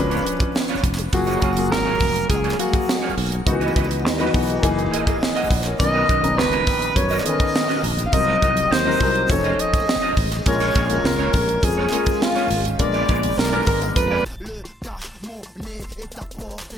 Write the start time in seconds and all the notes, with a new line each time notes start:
Already playing: C#2 F3 C#4 D4 B4
0.10 B3 D4 F4 C#5, closed hi-hat
0.25 muted clean electric guitar stroke, closed hi-hat
0.40 muted clean electric guitar stroke, kick, closed hi-hat
0.54 muted clean electric guitar stroke, snare
0.69 B3 D4 F4 C#5, closed hi-hat
0.83 F1, muted clean electric guitar stroke, kick, closed hi-hat
0.98 muted clean electric guitar stroke, closed hi-hat
1.12 F#1 F#3 A#3 F4 F#4 G#4, muted clean electric guitar stroke, kick, closed hi-hat
1.27 A#3 F4 G#4 C#5, closed hi-hat
1.41 F#1 A#3 F4 G#4 C#5, kick, closed hi-hat
1.56 F#3 A#3 F4 G#4, muted clean electric guitar stroke, closed hi-hat
1.70 G#1 A#4, muted clean electric guitar stroke, snare
1.85 A#3 F4 G#4 C#5
2.00 F1, muted clean electric guitar stroke, kick, snare, open hi-hat
2.15 muted clean electric guitar stroke, closed hi-hat
2.29 C#2 G#4, muted clean electric guitar stroke, kick, closed hi-hat
2.44 A#3 F4 G#4 C#5, closed hi-hat
2.59 F#3 A#3 F#4 G#4 F5, closed hi-hat
2.73 muted clean electric guitar stroke, kick, closed hi-hat
2.87 muted clean electric guitar stroke, snare
3.02 A#3 F4 G#4 C#5
3.17 B1, muted clean electric guitar stroke, open hi-hat
3.31 muted clean electric guitar stroke, closed hi-hat
3.46 C#2 D#3 B3 D#4 F#4, muted clean electric guitar stroke, kick, closed hi-hat
3.53 E3
3.60 E4 F#4 B4 D#5, closed hi-hat
3.75 C#2 E4 F#4 B4 D#5, kick, closed hi-hat
3.89 muted clean electric guitar stroke, closed hi-hat
4.04 D#2, muted clean electric guitar stroke, snare
4.18 E3 B3 D#4 E4 F#4 B4 D#5, closed hi-hat
4.33 B1 E3 B3 D#4 F#4, muted clean electric guitar stroke, kick, open hi-hat
4.48 muted clean electric guitar stroke, closed hi-hat
4.62 F#1 E3 A#3 D#4 G#4, muted clean electric guitar stroke, kick, closed hi-hat
4.77 muted clean electric guitar stroke, closed hi-hat
4.91 A#3 E4 G#4 D#5, closed hi-hat
5.06 A#3 E4 G#4 D#5, kick, closed hi-hat
5.21 muted clean electric guitar stroke, snare
5.35 A#3 E4 G#4 D#5 F#5, closed hi-hat
5.50 A#1 D#5, muted clean electric guitar stroke, kick, open hi-hat
5.65 A#4 C#5, muted clean electric guitar stroke, closed hi-hat
5.79 B1 D#3 B3 C#4 A#4 D#5, muted clean electric guitar stroke, kick, closed hi-hat
5.94 C#4 F#4 A#4 D#5
6.08 B1 C#4 F#4 A#4 D#5, kick, closed hi-hat
6.23 D#3 B3 C#4 A#5, muted clean electric guitar stroke, closed hi-hat
6.38 C#2 B4, muted clean electric guitar stroke, snare
6.52 C#4 F#4 A#4 D#5, closed hi-hat
6.67 A#1, muted clean electric guitar stroke, kick, snare, open hi-hat
6.81 muted clean electric guitar stroke, closed hi-hat
6.96 F#2 C#5, muted clean electric guitar stroke, kick, closed hi-hat
7.10 C#4 F#4 A#4 D#5, closed hi-hat
7.19 D5
7.25 D#3 B3 C#4 A4 D#5, muted clean electric guitar stroke, closed hi-hat
7.32 A#4
7.39 muted clean electric guitar stroke, kick, closed hi-hat
7.54 muted clean electric guitar stroke, snare
7.68 C#4 F#4 A#4 D#5, snare, closed hi-hat
7.83 A#1, muted clean electric guitar stroke, open hi-hat
7.98 muted clean electric guitar stroke, closed hi-hat
8.06 F5
8.12 C2 F#3 C4 D#4 A#4 D#5, muted clean electric guitar stroke, kick, closed hi-hat
8.27 C4 F#4 A#4 D#5
8.41 C2 C4 F#4 A#4 D#5, kick, closed hi-hat
8.57 muted clean electric guitar stroke, closed hi-hat
8.71 D#2 C5, muted clean electric guitar stroke, snare
8.85 F#3 C4 D#4 F#4 A#4 D#5
9.00 C2 F#3 C4 D#4 A#4, muted clean electric guitar stroke, kick, open hi-hat
9.15 muted clean electric guitar stroke, closed hi-hat
9.29 F1 F3 C#4 D#4 A4 C#5, muted clean electric guitar stroke, kick, closed hi-hat
9.44 C#4 F4 A4 D#5, closed hi-hat
9.58 D#5, muted clean electric guitar stroke, closed hi-hat
9.73 muted clean electric guitar stroke, kick, closed hi-hat
9.87 muted clean electric guitar stroke, snare
10.02 C#4 F4 A4 D#5
10.16 A1, muted clean electric guitar stroke, kick, open hi-hat
10.31 muted clean electric guitar stroke, closed hi-hat
10.46 A#1 G#3 C#4 F4 A#4 C#5, muted clean electric guitar stroke, kick, closed hi-hat
10.60 A#3 F4 G#4 C#5, closed hi-hat
10.75 A#1 A#3 F4 G#4 C#5, kick, closed hi-hat
10.90 G#3 C#4 F4 A#4, muted clean electric guitar stroke, closed hi-hat
11.04 C#2 A#4, muted clean electric guitar stroke, snare
11.19 A#3 F4 G#4 C#5
11.33 A#1, muted clean electric guitar stroke, kick, snare, open hi-hat
11.48 muted clean electric guitar stroke, closed hi-hat
11.63 F2 G#4, muted clean electric guitar stroke, kick, closed hi-hat
11.77 A#3 F4 G#4 C#5
11.91 G#3 A#3 C#4 F4 G#4 A#4 C#5, closed hi-hat
12.06 muted clean electric guitar stroke, kick, closed hi-hat
12.21 F4, muted clean electric guitar stroke, snare
12.35 A#3 F4 G#4 C#5, snare, closed hi-hat
12.50 G#1, open hi-hat
12.65 muted clean electric guitar stroke, closed hi-hat
12.79 A#1 G#3 B3 D4 A#4 D5, muted clean electric guitar stroke, kick, closed hi-hat
12.94 B3 F4 G#4 D5, closed hi-hat
13.08 A#1 B3 F4 G#4 D5, kick, closed hi-hat
13.23 muted clean electric guitar stroke, closed hi-hat
13.38 B1 A#4, muted clean electric guitar stroke, snare
13.51 G#3 B3 D4 F4 G#4 A#4 D5, closed hi-hat
13.66 G#1 G#3 B3 D4 A#4 B4, muted clean electric guitar stroke, kick, open hi-hat
13.82 muted clean electric guitar stroke, closed hi-hat
13.96 F2 B4, muted clean electric guitar stroke, kick, closed hi-hat
14.11 B3 F4 G#4 D5